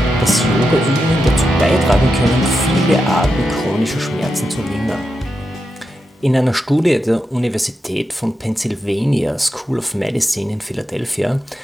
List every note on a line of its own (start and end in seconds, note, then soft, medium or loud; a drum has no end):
0.00 0.27 E2 medium
0.00 0.27 A2 medium
0.00 0.29 B2 medium
0.00 0.28 E3 medium
0.00 0.28 A3 loud
0.00 0.27 C#4 loud
0.00 0.28 E4 loud
0.28 0.60 A2 loud
0.28 0.91 B2 medium
0.28 0.60 E3 loud
0.28 0.61 A3 loud
0.28 0.59 C#4 loud
0.28 0.60 E4 loud
0.28 snare loud
0.28 ride loud
0.44 0.76 A1 loud
0.60 1.25 A2 medium
0.60 1.25 E3 loud
0.60 1.26 A3 loud
0.60 1.25 C#4 loud
0.60 1.25 E4 loud
0.60 ride medium
0.95 ride medium
1.10 1.26 A1 medium
1.25 1.58 C2 loud
1.25 2.54 E2 loud
1.25 1.58 C3 loud
1.25 1.58 E3 loud
1.25 1.58 G3 medium
1.25 1.59 C4 loud
1.25 1.59 E4 loud
1.25 kick loud
1.25 ride medium
1.59 2.21 C2 loud
1.59 1.91 C3 medium
1.59 1.92 E3 medium
1.59 1.92 G3 medium
1.59 1.93 C4 loud
1.59 1.94 E4 medium
1.59 ride medium
1.92 2.23 C3 medium
1.92 2.24 E3 medium
1.92 2.25 G3 loud
1.92 2.25 C4 loud
1.92 2.25 E4 loud
1.92 kick medium
1.92 ride medium
2.24 2.71 C2 loud
2.24 2.57 C3 loud
2.24 2.57 E3 loud
2.24 2.58 G3 loud
2.24 2.58 C4 loud
2.24 2.59 E4 loud
2.24 snare medium
2.42 snare medium
2.58 3.22 C3 medium
2.58 3.22 E3 medium
2.58 3.22 G3 loud
2.58 3.23 C4 loud
2.58 3.23 E4 loud
2.74 3.05 C2 medium
2.74 snare medium
2.92 snare loud
3.08 snare loud
3.24 3.55 D2 loud
3.24 3.56 D3 medium
3.24 3.86 E3 loud
3.24 3.56 A3 medium
3.24 3.58 D4 medium
3.24 kick medium
3.24 crash medium
3.56 3.90 D3 medium
3.56 3.89 A3 medium
3.56 3.92 D4 medium
3.56 5.21 F#4 medium
3.56 closed hi-hat medium
3.90 4.52 D3 medium
3.90 4.21 D3 medium
3.90 4.22 A3 medium
3.90 4.24 D4 medium
3.90 closed hi-hat medium
4.22 4.87 D3 medium
4.22 4.54 F#3 medium
4.22 4.88 A3 medium
4.22 4.89 D4 medium
4.22 snare loud
4.22 closed hi-hat medium
4.55 5.17 D2 medium
4.55 5.27 C#4 loud
4.55 closed hi-hat medium
4.89 5.19 D3 medium
4.89 5.20 A3 medium
4.89 7.67 D4 loud
4.89 closed hi-hat medium
5.21 5.52 G1 loud
5.21 5.52 G2 medium
5.21 5.53 D3 medium
5.21 5.54 G3 medium
5.21 kick medium
5.21 closed hi-hat medium
5.25 6.55 B3 medium
5.53 5.86 G2 medium
5.53 5.86 D3 medium
5.53 5.87 G3 medium
5.53 7.19 G4 medium
5.53 closed hi-hat medium
5.86 6.18 G2 medium
5.86 6.49 G2 medium
5.86 6.19 D3 medium
5.86 6.19 G3 medium
5.86 6.52 D4 medium
5.86 closed hi-hat medium
6.20 6.84 G2 medium
6.20 6.85 D3 medium
6.20 6.86 G3 medium
6.20 snare medium
6.20 closed hi-hat medium
6.52 7.14 G1 medium
6.52 7.19 D4 medium
6.52 closed hi-hat medium
6.84 7.16 G2 medium
6.84 7.17 D3 medium
6.84 7.17 G3 medium
6.84 7.18 B3 medium
6.84 closed hi-hat medium